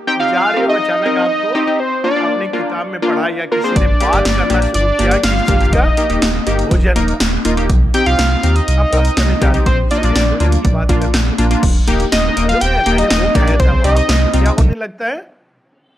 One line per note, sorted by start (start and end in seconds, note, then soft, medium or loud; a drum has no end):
0.07 0.16 C4 medium
0.07 0.16 D#4 medium
0.07 0.16 G4 medium
0.07 0.13 G5 loud
0.19 0.37 C4 medium
0.19 0.37 D#4 medium
0.19 0.37 G4 medium
0.19 0.65 F5 loud
0.56 0.74 C4 medium
0.56 0.74 D#4 medium
0.56 0.74 G4 medium
0.69 1.81 D#5 loud
1.06 1.23 C4 medium
1.06 1.23 D#4 medium
1.06 1.23 A#4 medium
1.55 1.64 C4 medium
1.55 1.64 D#4 medium
1.55 1.64 G4 loud
1.67 1.79 C4 medium
1.67 1.79 D#4 medium
1.67 1.80 G4 medium
1.80 2.04 C5 medium
2.04 2.13 A#3 medium
2.04 2.13 D4 medium
2.04 2.13 F4 medium
2.04 2.50 D5 medium
2.16 2.34 A#3 medium
2.16 2.34 D4 medium
2.16 2.34 F4 medium
2.53 2.71 A#3 medium
2.53 2.71 D4 medium
2.53 2.71 F4 medium
3.02 3.20 A#3 medium
3.02 3.20 D4 medium
3.02 3.20 F4 loud
3.52 3.60 A#3 medium
3.52 3.60 D4 medium
3.52 3.60 F4 medium
3.52 3.63 A#4 medium
3.64 3.76 A#3 medium
3.64 3.76 D4 medium
3.64 3.76 G#4 medium
3.64 3.75 C5 medium
3.76 3.93 G1 loud
3.76 4.71 D5 loud
3.76 kick loud
3.76 closed hi-hat medium
4.00 4.09 A#3 medium
4.00 4.09 D4 medium
4.00 4.09 G4 medium
4.00 closed hi-hat medium
4.13 4.22 G1 medium
4.13 4.30 A#3 medium
4.13 4.30 D4 medium
4.13 4.30 G4 medium
4.13 closed hi-hat soft
4.25 4.43 G1 loud
4.25 snare loud
4.25 closed hi-hat medium
4.50 4.67 A#1 medium
4.50 4.67 A#3 medium
4.50 4.67 D4 medium
4.50 4.67 G4 loud
4.50 closed hi-hat medium
4.62 closed hi-hat soft
4.74 4.92 G1 loud
4.74 5.20 D5 loud
4.74 closed hi-hat medium
4.99 5.16 G1 medium
4.99 5.16 A#3 medium
4.99 5.16 D4 medium
4.99 5.16 G4 medium
4.99 closed hi-hat medium
5.11 closed hi-hat medium
5.23 5.41 G1 loud
5.23 5.75 F5 loud
5.23 snare loud
5.23 closed hi-hat medium
5.48 5.74 G1 loud
5.48 5.57 A#3 medium
5.48 5.57 D4 medium
5.48 5.57 G4 medium
5.48 kick loud
5.48 closed hi-hat medium
5.61 5.73 A#3 medium
5.61 5.73 D4 medium
5.61 5.73 G4 medium
5.61 closed hi-hat soft
5.73 5.90 D#1 loud
5.73 6.47 D#5 loud
5.73 kick loud
5.73 closed hi-hat medium
5.97 6.06 A#3 medium
5.97 6.06 D#4 medium
5.97 6.06 G4 medium
5.97 closed hi-hat medium
6.10 6.18 D#1 loud
6.10 6.27 A#3 medium
6.10 6.27 D#4 medium
6.10 6.27 G4 medium
6.10 closed hi-hat soft
6.22 6.39 D#1 loud
6.22 snare loud
6.22 closed hi-hat medium
6.47 6.64 G1 medium
6.47 6.64 A#3 medium
6.47 6.64 D#4 medium
6.47 6.64 G4 medium
6.47 closed hi-hat medium
6.59 closed hi-hat soft
6.71 6.88 D#1 loud
6.71 kick medium
6.71 closed hi-hat medium
6.96 7.13 D#1 medium
6.96 7.13 A#3 medium
6.96 7.13 D#4 medium
6.96 7.13 A#4 loud
6.96 closed hi-hat medium
7.08 closed hi-hat medium
7.20 7.38 D#1 medium
7.20 snare loud
7.20 closed hi-hat medium
7.45 7.71 D#1 loud
7.45 7.54 A#3 medium
7.45 7.54 D#4 medium
7.45 7.54 F4 medium
7.45 closed hi-hat medium
7.57 7.70 A#3 medium
7.57 7.70 D#4 medium
7.57 7.70 G4 medium
7.57 closed hi-hat soft
7.70 7.87 C2 loud
7.70 kick loud
7.70 closed hi-hat medium
7.94 8.03 C4 medium
7.94 8.03 D#4 medium
7.94 8.03 G4 medium
7.94 8.06 G5 loud
7.94 closed hi-hat medium
8.06 8.15 C2 loud
8.06 8.24 C4 medium
8.06 8.24 D#4 medium
8.06 8.24 G4 medium
8.06 8.57 F5 loud
8.06 closed hi-hat soft
8.19 8.36 C2 loud
8.19 snare loud
8.19 closed hi-hat medium
8.43 8.61 D#2 medium
8.43 8.61 C4 medium
8.43 8.61 D#4 medium
8.43 8.61 G4 medium
8.43 closed hi-hat medium
8.56 9.66 D#5 loud
8.56 closed hi-hat soft
8.68 8.85 C2 loud
8.68 closed hi-hat medium
8.92 9.10 C2 loud
8.92 9.10 C4 medium
8.92 9.10 D#4 medium
8.92 9.10 A#4 medium
8.92 closed hi-hat medium
9.05 closed hi-hat soft
9.17 9.34 C2 loud
9.17 snare loud
9.17 closed hi-hat medium
9.42 9.59 C2 loud
9.42 9.50 C4 medium
9.42 9.50 D#4 medium
9.42 9.50 G4 loud
9.42 kick loud
9.42 closed hi-hat medium
9.54 9.66 C4 medium
9.54 9.66 D#4 medium
9.54 9.66 G4 medium
9.54 closed hi-hat soft
9.66 9.83 A#1 loud
9.66 9.77 C5 medium
9.66 kick loud
9.66 closed hi-hat medium
9.91 10.00 A#3 medium
9.91 10.00 D4 medium
9.91 10.00 F4 medium
9.91 9.99 D5 medium
9.91 closed hi-hat medium
9.98 10.06 D#5 medium
10.03 10.12 A#1 loud
10.03 10.21 A#3 medium
10.03 10.21 D4 medium
10.03 10.21 F4 medium
10.03 10.40 D5 medium
10.03 closed hi-hat soft
10.15 10.33 A#1 loud
10.15 snare loud
10.15 closed hi-hat medium
10.40 10.57 D2 medium
10.40 10.58 A#3 medium
10.40 10.58 D4 medium
10.40 10.58 F4 medium
10.40 closed hi-hat medium
10.52 closed hi-hat soft
10.65 10.82 A#1 loud
10.65 kick medium
10.65 closed hi-hat medium
10.89 11.06 A#1 loud
10.89 11.07 A#3 medium
10.89 11.07 D4 medium
10.89 11.07 F4 loud
10.89 kick medium
10.89 closed hi-hat medium
11.02 closed hi-hat medium
11.14 11.31 A#1 medium
11.14 snare loud
11.14 closed hi-hat medium
11.38 11.56 A#1 medium
11.38 11.47 A#3 medium
11.38 11.47 D4 medium
11.38 11.47 F4 medium
11.38 closed hi-hat medium
11.51 11.63 A#3 medium
11.51 11.63 D4 medium
11.51 11.63 F4 medium
11.51 closed hi-hat soft
11.63 11.80 D#1 loud
11.63 kick loud
11.63 closed hi-hat medium
11.63 crash loud
11.87 12.05 D#1 loud
11.87 12.05 A#3 medium
11.87 12.05 D#4 medium
11.87 12.05 G4 loud
11.87 closed hi-hat medium
12.00 closed hi-hat medium
12.12 12.29 D#1 loud
12.12 12.46 D#5 loud
12.12 snare loud
12.12 closed hi-hat medium
12.37 12.54 D#1 loud
12.37 12.54 A#3 medium
12.37 12.54 D#4 medium
12.37 12.54 A#4 medium
12.37 closed hi-hat medium
12.49 12.63 F5 loud
12.49 closed hi-hat soft
12.61 12.79 D#1 loud
12.61 13.00 G5 loud
12.61 closed hi-hat medium
12.86 13.03 D#1 loud
12.86 13.04 A#3 medium
12.86 13.03 D#4 medium
12.86 13.03 G4 medium
12.86 closed hi-hat medium
12.98 13.37 D#5 loud
12.98 closed hi-hat medium
13.10 13.28 D#1 loud
13.10 snare loud
13.10 closed hi-hat medium
13.35 13.52 A#1 medium
13.35 13.53 A#3 medium
13.35 13.53 D#4 medium
13.35 13.53 G4 medium
13.35 13.59 D5 loud
13.35 kick loud
13.35 closed hi-hat medium
13.48 closed hi-hat soft
13.60 13.77 C2 loud
13.60 13.83 C5 loud
13.60 kick loud
13.60 closed hi-hat medium
13.84 14.01 C2 loud
13.84 14.02 C4 medium
13.84 14.02 D#4 medium
13.84 14.02 G4 medium
13.84 14.54 D#5 loud
13.84 closed hi-hat medium
13.97 closed hi-hat medium
14.09 14.26 C2 loud
14.09 snare loud
14.09 closed hi-hat medium
14.34 14.51 C2 loud
14.34 14.51 C4 medium
14.34 14.51 D#4 medium
14.34 14.51 F4 medium
14.34 closed hi-hat medium
14.46 closed hi-hat medium
14.58 14.73 C2 loud
14.58 kick loud
14.58 closed hi-hat medium